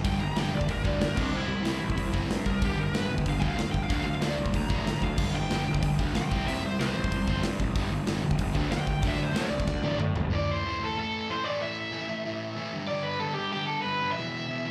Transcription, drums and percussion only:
0.04 kick, open hi-hat
0.36 snare, open hi-hat
0.61 kick
0.68 kick, open hi-hat
0.85 kick
1.01 snare, open hi-hat
1.17 kick, crash
1.65 snare, open hi-hat
1.90 kick
1.98 kick, open hi-hat
2.14 kick
2.30 snare, open hi-hat
2.46 kick
2.62 kick, open hi-hat
2.94 snare, open hi-hat
3.18 kick
3.26 kick, open hi-hat
3.42 kick
3.58 snare, open hi-hat
3.74 kick
3.90 kick, open hi-hat
4.22 snare, open hi-hat
4.46 kick
4.54 kick, open hi-hat
4.70 kick
4.87 snare, open hi-hat
5.02 kick
5.18 kick, crash
5.50 snare, open hi-hat
5.74 kick
5.83 kick, open hi-hat
5.99 kick
6.15 snare, open hi-hat
6.32 kick
6.48 open hi-hat
6.80 snare, open hi-hat
7.04 kick
7.12 kick, open hi-hat
7.28 kick
7.43 snare, open hi-hat
7.60 kick
7.76 kick, open hi-hat
8.07 snare, open hi-hat
8.31 kick
8.39 kick, open hi-hat
8.55 kick
8.72 snare, open hi-hat
8.87 kick
9.02 kick, open hi-hat
9.36 snare, open hi-hat
9.60 kick
9.68 kick, snare
9.83 high tom
10.00 mid tom
10.16 floor tom

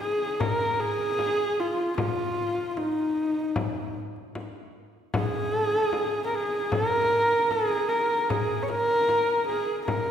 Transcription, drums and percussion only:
0.01 frame drum
0.40 frame drum
0.99 frame drum
1.19 frame drum
1.98 frame drum
2.57 frame drum
2.77 frame drum
3.16 frame drum
3.56 frame drum
4.16 frame drum
4.35 frame drum
5.14 frame drum
5.73 frame drum
5.93 frame drum
6.32 frame drum
6.72 frame drum
7.31 frame drum
7.51 frame drum
8.30 frame drum
8.70 frame drum
9.09 frame drum
9.49 frame drum
9.88 frame drum

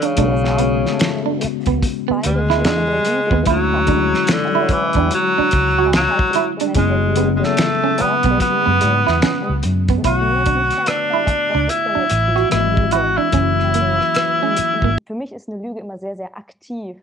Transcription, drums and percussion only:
0.02 closed hi-hat
0.17 kick, closed hi-hat
0.44 snare
0.58 closed hi-hat
0.86 snare
0.99 finger snap, snare, closed hi-hat
1.41 closed hi-hat
1.66 kick, closed hi-hat
1.82 kick, closed hi-hat
2.23 closed hi-hat
2.50 snare
2.64 finger snap, snare, closed hi-hat
3.05 closed hi-hat
3.31 kick
3.46 kick, closed hi-hat
3.87 kick, closed hi-hat
4.14 snare
4.27 finger snap, snare, closed hi-hat
4.69 kick, closed hi-hat
4.93 kick, closed hi-hat
5.11 closed hi-hat
5.51 kick, closed hi-hat
5.93 finger snap, snare, closed hi-hat
6.19 kick
6.33 closed hi-hat
6.60 closed hi-hat
6.75 kick, closed hi-hat
7.16 closed hi-hat
7.43 snare
7.57 finger snap, snare, closed hi-hat
7.98 closed hi-hat
8.23 kick, closed hi-hat
8.40 kick, closed hi-hat
8.81 closed hi-hat
9.07 snare
9.22 finger snap, snare, closed hi-hat
9.63 closed hi-hat
9.88 kick, closed hi-hat
10.04 kick, closed hi-hat
10.46 kick, closed hi-hat
10.71 cross-stick, closed hi-hat
10.86 cross-stick, closed hi-hat
11.27 kick, closed hi-hat
11.69 closed hi-hat
12.10 closed hi-hat
12.37 cross-stick
12.51 cross-stick, closed hi-hat
12.77 kick
12.91 closed hi-hat
13.32 kick, closed hi-hat
13.60 cross-stick
13.74 closed hi-hat
14.01 cross-stick
14.14 cross-stick, closed hi-hat
14.57 closed hi-hat
14.82 kick

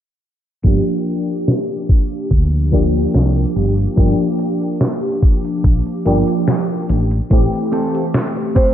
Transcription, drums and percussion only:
0.64 kick
1.06 closed hi-hat
1.28 closed hi-hat
1.48 snare
1.70 closed hi-hat
1.89 kick, closed hi-hat
2.11 closed hi-hat
2.31 kick, closed hi-hat
2.53 closed hi-hat
2.73 kick, closed hi-hat
2.95 closed hi-hat
3.14 snare
3.36 closed hi-hat
3.56 closed hi-hat
3.78 closed hi-hat
3.98 kick, closed hi-hat
4.19 closed hi-hat
4.39 closed hi-hat
4.61 closed hi-hat
4.81 snare, closed hi-hat
5.03 closed hi-hat
5.23 kick, closed hi-hat
5.44 closed hi-hat
5.64 kick, closed hi-hat
5.86 closed hi-hat
6.06 closed hi-hat
6.28 closed hi-hat
6.48 snare, closed hi-hat
6.70 closed hi-hat
6.89 closed hi-hat
7.11 closed hi-hat
7.31 kick, closed hi-hat
7.53 closed hi-hat
7.73 closed hi-hat
7.95 closed hi-hat
8.14 snare, closed hi-hat
8.36 closed hi-hat
8.56 kick, closed hi-hat

